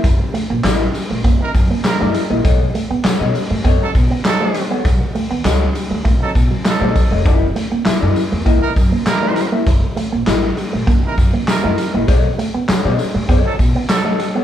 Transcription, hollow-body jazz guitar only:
\new Staff \with { instrumentName = "Hollow-body jazz guitar" } { \time 4/4 \key b \major \tempo 4 = 100 r4 <e' ais' dis''>16 r2 <e' ais' dis''>16 r16 <e' ais' dis''>16 | <a' cis'' dis''>16 r8. <a' cis'' fis''>16 <a' cis'' dis''>16 r8 <a' cis'' dis''>16 r4 <a' cis'' dis''>16 r16 <a' cis'' fis''>16 | r4 <a' cis'' dis''>16 r2 <a' cis'' dis''>16 r16 <a' cis'' dis''>16 | <e' ais' dis''>16 r8. <e' ais' e''>16 <e' ais' dis''>16 r8 <e' ais' dis''>16 r4 <e' ais' dis''>16 r16 <e' ais' e''>16 |
r4 <e' ais' dis''>16 r2 <e' ais' dis''>16 r16 <e' ais' dis''>16 | <a' cis'' dis''>16 r8. <a' cis'' fis''>16 <a' cis'' dis''>16 r8 <a' cis'' dis''>16 r4 <a' cis'' dis''>16 r16 <a' cis'' fis''>16 | }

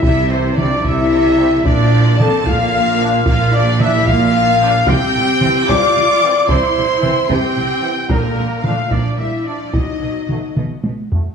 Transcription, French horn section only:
\new Staff \with { instrumentName = "French horn section" } { \time 6/8 \key c \mixolydian \tempo 4. = 74 e'8 c'8 d'8 e'4. | d'4 a'8 f'4. | f'8 d'8 e'8 f'4. | g'4. d''4. |
c''4. g'4. | bes4 f'8 d'8 e'8 d'8 | dis'4. r4. | }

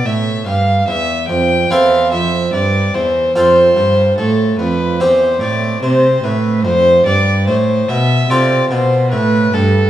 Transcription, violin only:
\new Staff \with { instrumentName = "Violin" } { \time 4/4 \key f \lydian \tempo 4 = 73 e''8 f''8 e''8 g''8 f''8 e''8 d''8 c''8 | c''4 a'8 b'8 c''8 d''8 c''8 b'8 | c''8 d''8 c''8 e''8 d''8 c''8 b'8 a'8 | }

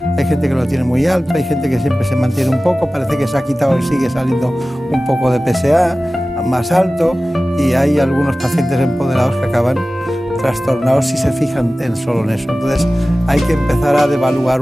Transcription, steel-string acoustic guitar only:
\new Staff \with { instrumentName = "Steel-string acoustic guitar" } { \time 3/4 \key c \mixolydian \tempo 4 = 99 << { r8 d'8 a'8 d'4 c'8 | r8 d'8 bes'8 d'4. | <f bes f' g'>8 f'8 g'8 f'8 r8 e'8 | r8 f'8 a'8 f'4 c'8 |
r8 f'8 a'8 d'16 f'8. d'8 | <g f' bes'>8 f'8 bes'8 f'4. | r8 e'8 g'8 e'4 c'8 | <f d' f' c''>4 d'8 f'8 f'8 d'8 | } \\ { <f, f>2 f4 | g,2 a,8 bes,8 | c2 c4 | f,2 f4 |
f,2 f4 | g,2 a,8 bes,8 | c2 g4 | bes,8 f2~ f8 | } >> }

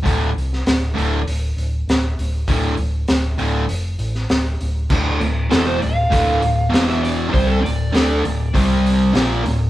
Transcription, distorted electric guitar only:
\new Staff \with { instrumentName = "Distorted electric guitar" } { \clef bass \time 4/4 \key d \minor \tempo 4 = 99 <d, a, d>8 r4 <d, a, d>8 r2 | <d, a, d>8 r4 <d, a, d>8 r2 | <d, a, d>8 <d, a,>8 <e, b, e>8 <d, a,>8 <d, a, d>8 <d, a,>8 <e, b, e>4 | <c g c'>8 <d, a,>8 <d a d'>8 <d, a,>8 <c g c'>4 <bes, f bes>8 <d, a,>8 | }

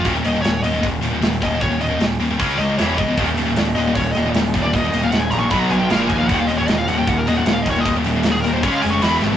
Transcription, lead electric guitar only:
\new Staff \with { instrumentName = "Lead electric guitar" } { \time 4/4 \key ees \minor \tempo 4 = 154 r8 ees''8 des''8 ees''8 r4. ees''8 | des''8 ees''8 r4. ees''8 des''8 ees''8 | r4. ees''8 des''8 ees''8 r8. d''16 | ees''8. f''16 ges''16 aes''16 bes''16 des'''16 b''16 bes''16 aes''16 g''16 f''16 bes'16 aes''16 f''16 |
ges''16 f''16 ees''16 des''16 ees''16 f''16 ges''16 g''16 ges''16 bes'16 ees''16 ges''16 ges''16 f''16 ees''16 des''16 | ees''8 r8. aes'16 bes'16 c''16 des''16 f''16 aes''16 des'''16 b''8 r8 | }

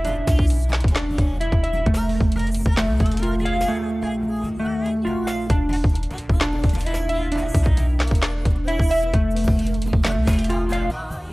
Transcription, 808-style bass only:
\new Staff \with { instrumentName = "808-style bass" } { \clef bass \time 4/4 \key f \lydian \tempo 4 = 132 e,,8 b,,4~ b,,16 e,,8. e,,8. e,,8. | f,,8. f,,4 f,,8 c,16 f,,4. | r1 | e,,8. e,,8 r8 e,,8. e,,4.~ |
e,,8 b,,4~ b,,16 e,,8. e,,8. e,,8. | f,,8. f,,4 f,,8 c,16 f,,4. | }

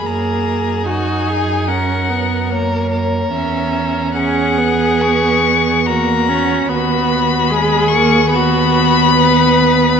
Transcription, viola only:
\new Staff \with { instrumentName = "Viola" } { \time 4/4 \key fis \mixolydian \tempo 4 = 73 ais4 dis'4 cis'8 b8 ais4 | cis'4 cis'8 b4. ais8 cis'8 | b4 gis8 ais8 b2 | }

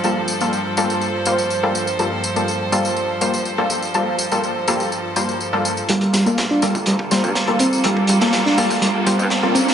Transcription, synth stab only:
\new Staff \with { instrumentName = "Synth stab" } { \time 4/4 \key g \minor \tempo 4 = 123 <g bes f' a'>16 r8 <g bes f' a'>16 r8 <g bes f' a'>4 <g bes f' c''>16 r8 <g bes f' a'>16 r8 | <g bes f' a'>16 r8 <g bes f' a'>16 r8 <g bes f' a'>4 <g bes f' c''>16 r8 <g bes f' a'>16 r8 | <g bes f' a'>16 r8 <g bes f' a'>16 r8 <g bes f' a'>4 <g bes f' c''>16 r8 <g bes f' a'>16 r8 | <g bes f' a'>16 r8 <g bes f' a'>16 r8 <g bes f' a'>4 <g bes f' c''>16 r8 <g bes f' a'>16 r8 |
<g bes f' a'>16 r8 <g bes f' a'>16 r8 <g bes f' a'>4 <g bes f' c''>16 r8 <g bes f' a'>16 r8 | }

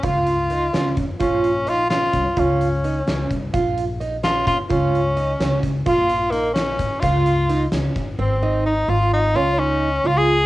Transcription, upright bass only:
\new Staff \with { instrumentName = "Upright bass" } { \clef bass \time 5/8 \key des \major \tempo 4 = 129 des,4. des,8 f,8 | bes,,2 c,16 r16 | des,4. des,8 c,8 | bes,,2 bes,16 r16 |
des,4. des,8 des,8 | bes,,2 aes,16 r16 | des,4. des,8 a,,8 | aes,,4. aes,,4 |
des,4. des,4 | }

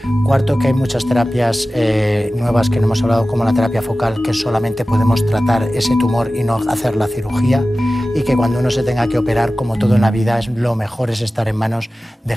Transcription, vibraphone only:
\new Staff \with { instrumentName = "Vibraphone" } { \time 5/4 \key gis \minor \tempo 4 = 124 b8 gis'8 b8 gis'8 b8 gis'4 dis'8 gis'4 | b8 gis'8 b8 gis'8 b8 gis'4 dis'8 gis'4 | b8 gis'8 b8 gis'8 b8 gis'4 dis'8 gis'4 | b8 gis'8 b8 gis'8 b8 gis'4 dis'8 gis'4 |
gis8 r1 r8 | }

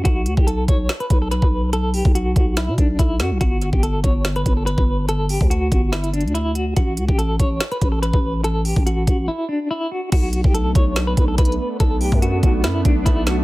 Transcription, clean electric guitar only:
\new Staff \with { instrumentName = "Clean electric guitar" } { \time 4/4 \key b \minor \tempo 4 = 143 fis'8. g'16 a'8 cis''8. b'8 a'16 b'4 | a'8 g'8 fis'4 e'8 d'8 e'8 fis'8 | fis'8. g'16 a'8 cis''8. b'8 a'16 b'4 | a'8 g'8 fis'4 e'8 d'8 e'8 fis'8 |
fis'8. g'16 a'8 cis''8. b'8 a'16 b'4 | a'8 g'8 fis'4 e'8 d'8 e'8 fis'8 | fis'8. g'16 a'8 cis''8. b'8 a'16 b'4 | a'8 g'8 fis'4 e'8 d'8 e'8 fis'8 | }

